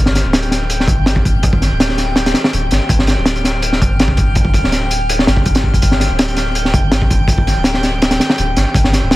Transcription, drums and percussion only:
0.06 snare medium
0.15 snare soft
0.15 closed hi-hat medium
0.33 snare loud
0.33 closed hi-hat medium
0.42 closed hi-hat soft
0.51 snare soft
0.51 closed hi-hat medium
0.70 closed hi-hat medium
0.80 snare soft
0.88 kick medium
0.88 closed hi-hat medium
1.06 snare loud
1.06 closed hi-hat medium
1.16 kick medium
1.25 kick medium
1.25 closed hi-hat medium
1.43 kick loud
1.43 closed hi-hat medium
1.53 kick loud
1.62 snare soft
1.62 closed hi-hat medium
1.80 snare loud
1.80 closed hi-hat medium
1.89 snare soft
1.98 snare soft
1.98 closed hi-hat medium
2.16 snare loud
2.16 closed hi-hat medium
2.26 snare medium
2.26 closed hi-hat medium
2.34 snare loud
2.34 closed hi-hat medium
2.44 snare loud
2.53 closed hi-hat medium
2.71 snare medium
2.71 closed hi-hat medium
2.89 kick loud
2.89 closed hi-hat medium
2.99 snare medium
3.07 snare soft
3.07 closed hi-hat medium
3.25 snare loud
3.25 closed hi-hat medium
3.36 closed hi-hat soft
3.44 snare soft
3.44 closed hi-hat medium
3.62 closed hi-hat medium
3.72 snare soft
3.82 kick medium
3.82 closed hi-hat medium
3.99 snare loud
3.99 closed hi-hat medium
4.08 kick medium
4.17 kick medium
4.17 closed hi-hat medium
4.35 kick loud
4.35 closed hi-hat medium
4.45 kick medium
4.54 kick medium
4.54 closed hi-hat medium
4.64 snare soft
4.72 snare soft
4.72 closed hi-hat medium
4.91 closed hi-hat medium
5.09 closed hi-hat medium
5.19 snare medium
5.27 snare medium
5.27 closed hi-hat medium
5.37 kick medium
5.45 kick medium
5.45 closed hi-hat medium
5.55 snare loud
5.55 closed hi-hat medium
5.64 kick medium
5.74 kick medium
5.74 closed hi-hat medium
5.82 kick loud
5.82 closed hi-hat loud
5.91 snare medium
6.00 snare soft
6.00 closed hi-hat medium
6.19 snare loud
6.19 closed hi-hat medium
6.28 closed hi-hat soft
6.37 snare soft
6.37 closed hi-hat medium
6.55 closed hi-hat medium
6.65 snare soft
6.74 kick loud
6.74 closed hi-hat medium
6.91 snare loud
6.91 closed hi-hat loud
7.02 kick medium
7.10 kick medium
7.10 closed hi-hat medium
7.28 kick loud
7.28 closed hi-hat medium
7.38 kick medium
7.47 snare soft
7.47 closed hi-hat medium
7.64 snare loud
7.64 closed hi-hat medium
7.74 snare medium
7.83 snare medium
7.83 closed hi-hat medium
8.02 snare loud
8.02 closed hi-hat medium
8.11 snare loud
8.11 closed hi-hat medium
8.20 snare loud
8.20 closed hi-hat medium
8.30 snare loud
8.38 closed hi-hat medium
8.56 snare medium
8.56 closed hi-hat medium
8.74 kick loud
8.74 closed hi-hat medium
8.84 snare medium
8.93 snare soft
8.93 closed hi-hat medium
9.11 snare loud
9.11 closed hi-hat medium

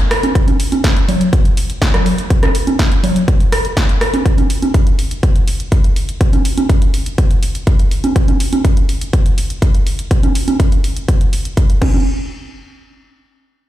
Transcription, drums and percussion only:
0.11 cross-stick medium
0.11 open hi-hat medium
0.23 closed hi-hat soft
0.23 high conga medium
0.35 kick loud
0.35 closed hi-hat medium
0.48 closed hi-hat soft
0.48 high conga medium
0.60 open hi-hat loud
0.72 closed hi-hat soft
0.72 high conga medium
0.84 kick loud
0.84 snare loud
0.84 closed hi-hat medium
0.97 closed hi-hat soft
1.09 open hi-hat loud
1.09 low conga medium
1.21 closed hi-hat soft
1.33 kick loud
1.33 closed hi-hat medium
1.45 closed hi-hat soft
1.57 open hi-hat loud
1.70 closed hi-hat soft
1.82 kick loud
1.82 snare loud
1.82 closed hi-hat medium
1.94 cross-stick medium
1.94 closed hi-hat soft
1.94 low conga medium
2.06 open hi-hat medium
2.18 closed hi-hat soft
2.30 kick loud
2.30 closed hi-hat medium
2.43 cross-stick medium
2.43 closed hi-hat soft
2.43 high conga medium
2.55 open hi-hat loud
2.67 closed hi-hat soft
2.67 high conga medium
2.79 kick loud
2.79 snare loud
2.79 closed hi-hat medium
2.92 closed hi-hat soft
3.04 open hi-hat loud
3.04 low conga medium
3.16 closed hi-hat soft
3.28 kick loud
3.28 closed hi-hat medium
3.40 closed hi-hat soft
3.52 cross-stick medium
3.52 open hi-hat loud
3.65 closed hi-hat soft
3.77 kick loud
3.77 snare loud
3.77 closed hi-hat medium
3.89 closed hi-hat soft
4.01 cross-stick medium
4.01 open hi-hat medium
4.14 closed hi-hat soft
4.14 high conga medium
4.26 kick loud
4.26 closed hi-hat medium
4.38 closed hi-hat soft
4.38 high conga medium
4.50 open hi-hat loud
4.62 closed hi-hat soft
4.62 high conga medium
4.74 kick loud
4.74 closed hi-hat medium
4.87 closed hi-hat soft
4.99 open hi-hat medium
5.11 closed hi-hat soft
5.23 kick loud
5.23 closed hi-hat medium
5.36 closed hi-hat soft
5.48 open hi-hat loud
5.60 closed hi-hat soft
5.72 kick loud
5.72 closed hi-hat medium
5.84 closed hi-hat soft
5.96 open hi-hat medium
6.09 closed hi-hat soft
6.21 kick loud
6.21 closed hi-hat medium
6.33 closed hi-hat soft
6.33 high conga medium
6.45 open hi-hat loud
6.58 closed hi-hat soft
6.58 high conga medium
6.69 kick loud
6.69 closed hi-hat medium
6.82 closed hi-hat soft
6.94 open hi-hat medium
7.06 closed hi-hat soft
7.18 kick loud
7.18 closed hi-hat medium
7.31 closed hi-hat soft
7.43 open hi-hat loud
7.55 closed hi-hat soft
7.67 kick loud
7.67 closed hi-hat medium
7.79 closed hi-hat soft
7.91 open hi-hat medium
8.04 closed hi-hat soft
8.04 high conga medium
8.16 kick loud
8.16 closed hi-hat medium
8.28 closed hi-hat soft
8.28 high conga medium
8.40 open hi-hat loud
8.53 closed hi-hat soft
8.53 high conga medium
8.65 kick loud
8.65 closed hi-hat medium
8.77 closed hi-hat soft
8.89 open hi-hat medium
9.01 closed hi-hat soft
9.13 kick loud
9.13 closed hi-hat medium
9.26 closed hi-hat soft
9.38 open hi-hat loud
9.50 closed hi-hat soft
9.62 kick loud
9.62 closed hi-hat medium
9.75 closed hi-hat soft
9.87 open hi-hat medium
9.99 closed hi-hat soft
10.11 kick loud
10.11 closed hi-hat medium
10.23 closed hi-hat soft
10.23 high conga medium
10.35 open hi-hat loud
10.48 closed hi-hat soft
10.48 high conga medium
10.60 kick loud
10.60 closed hi-hat medium
10.72 closed hi-hat soft
10.84 open hi-hat medium
10.97 closed hi-hat soft
11.08 kick loud
11.08 closed hi-hat medium
11.21 closed hi-hat soft
11.33 open hi-hat medium
11.45 closed hi-hat soft
11.57 kick loud
11.57 closed hi-hat medium
11.70 closed hi-hat soft
11.82 kick loud
11.82 crash medium
11.82 high conga medium
11.94 high conga medium

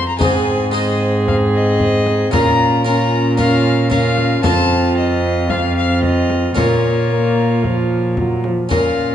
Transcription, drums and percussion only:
0.21 frame drum medium
1.28 frame drum medium
1.80 frame drum soft
2.06 frame drum soft
2.33 frame drum medium
3.38 frame drum soft
3.91 frame drum medium
4.17 frame drum soft
4.44 frame drum medium
5.49 frame drum soft
6.03 frame drum soft
6.30 frame drum soft
6.57 frame drum medium
7.64 frame drum soft
8.17 frame drum medium
8.44 frame drum soft
8.71 frame drum medium

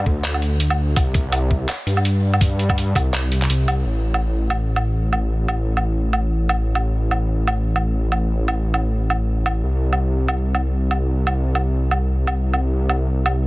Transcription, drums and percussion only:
0.06 kick medium
0.24 clap loud
0.24 closed hi-hat medium
0.34 low woodblock medium
0.42 closed hi-hat soft
0.60 closed hi-hat medium
0.70 low woodblock medium
0.96 kick loud
0.96 closed hi-hat medium
0.96 low woodblock medium
1.14 kick loud
1.14 closed hi-hat soft
1.32 closed hi-hat medium
1.32 low woodblock medium
1.51 kick medium
1.69 clap loud
1.69 closed hi-hat medium
1.69 low woodblock medium
1.87 closed hi-hat soft
1.97 low woodblock medium
2.05 closed hi-hat medium
2.34 low woodblock medium
2.41 kick loud
2.41 closed hi-hat medium
2.59 closed hi-hat soft
2.69 kick loud
2.69 low woodblock medium
2.78 closed hi-hat medium
2.95 kick medium
2.95 closed hi-hat soft
2.95 low woodblock medium
3.14 clap loud
3.14 closed hi-hat medium
3.32 closed hi-hat soft
3.42 clap soft
3.50 closed hi-hat medium
3.68 closed hi-hat soft
3.68 low woodblock medium
4.14 low woodblock medium
4.50 low woodblock medium
4.76 low woodblock medium
5.13 low woodblock medium
5.48 low woodblock medium
5.77 low woodblock soft
6.13 low woodblock soft
6.49 low woodblock medium
6.75 low woodblock soft
7.11 low woodblock medium
7.47 low woodblock medium
7.76 low woodblock soft
8.12 low woodblock soft
8.48 low woodblock medium
8.74 low woodblock soft
9.10 low woodblock soft
9.46 low woodblock medium
9.93 low woodblock soft
10.28 low woodblock medium
10.55 low woodblock medium
10.91 low woodblock soft
11.27 low woodblock medium
11.55 low woodblock soft
11.91 low woodblock soft
12.27 low woodblock medium
12.54 low woodblock medium
12.89 low woodblock medium
13.26 low woodblock medium

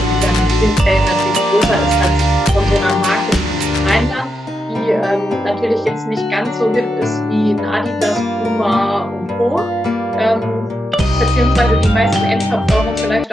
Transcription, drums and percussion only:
0.22 clap soft
0.22 ride medium
0.22 shaker loud
0.36 clap medium
0.36 shaker soft
0.50 ride medium
0.78 kick loud
0.78 clap medium
0.78 ride medium
0.78 shaker loud
1.07 ride medium
1.20 clap medium
1.35 clap soft
1.35 ride medium
1.35 shaker loud
1.62 snare loud
1.62 clap loud
1.62 ride medium
1.90 clap soft
1.90 ride medium
1.90 shaker medium
2.04 clap medium
2.04 shaker soft
2.19 ride medium
2.19 shaker soft
2.47 kick loud
2.47 clap medium
2.47 ride loud
2.47 shaker medium
2.61 clap soft
2.76 ride medium
2.90 clap medium
3.04 ride medium
3.04 shaker medium
3.32 snare loud
3.32 clap medium
3.32 ride medium
3.60 ride medium
3.60 shaker medium
3.75 clap medium
3.89 ride medium
3.89 shaker soft
10.99 kick loud
10.99 snare soft
10.99 closed hi-hat medium
10.99 crash medium
11.28 closed hi-hat soft
11.55 snare soft
11.55 closed hi-hat medium
11.83 kick medium
11.83 closed hi-hat medium
12.13 snare soft
12.13 closed hi-hat medium
12.40 closed hi-hat medium
12.69 kick loud
12.69 snare medium
12.69 closed hi-hat medium
12.97 closed hi-hat medium

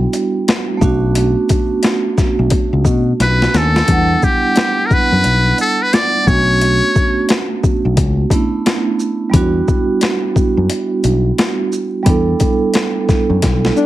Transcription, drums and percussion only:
0.13 closed hi-hat medium
0.13 shaker soft
0.48 snare loud
0.48 closed hi-hat medium
0.81 kick loud
0.81 shaker medium
1.15 closed hi-hat loud
1.49 kick loud
1.49 closed hi-hat medium
1.49 shaker soft
1.83 snare loud
1.83 closed hi-hat medium
2.18 kick medium
2.18 snare soft
2.18 shaker soft
2.50 kick loud
2.50 closed hi-hat medium
2.85 kick medium
2.85 shaker medium
3.20 snare medium
3.20 closed hi-hat medium
3.42 snare medium
3.54 snare medium
3.54 shaker medium
3.76 snare medium
3.88 kick loud
3.88 closed hi-hat medium
4.22 kick medium
4.22 shaker soft
4.56 snare loud
4.56 closed hi-hat medium
4.91 kick medium
4.91 shaker soft
5.24 closed hi-hat medium
5.58 closed hi-hat medium
5.58 shaker medium
5.93 snare loud
5.93 closed hi-hat medium
6.27 kick loud
6.27 shaker medium
6.61 closed hi-hat medium
6.95 kick medium
6.95 shaker medium
7.29 snare loud
7.29 closed hi-hat medium
7.64 kick medium
7.64 shaker soft
7.97 kick loud
7.97 closed hi-hat medium
8.30 kick loud
8.30 closed hi-hat medium
8.30 shaker medium
8.66 snare loud
8.66 closed hi-hat medium
9.00 shaker soft
9.34 kick loud
9.34 closed hi-hat loud
9.68 kick loud
9.68 shaker soft
10.01 snare loud
10.01 closed hi-hat medium
10.36 kick medium
10.36 shaker soft
10.70 closed hi-hat medium
11.04 closed hi-hat medium
11.04 shaker soft
11.38 snare loud
11.38 closed hi-hat medium
11.72 shaker medium
12.06 kick loud
12.06 closed hi-hat medium
12.40 kick medium
12.40 closed hi-hat soft
12.40 shaker soft
12.74 snare loud
12.74 closed hi-hat medium
13.09 kick medium
13.09 snare soft
13.09 shaker soft
13.42 kick medium
13.42 snare medium
13.42 closed hi-hat medium
13.65 snare medium
13.77 shaker medium

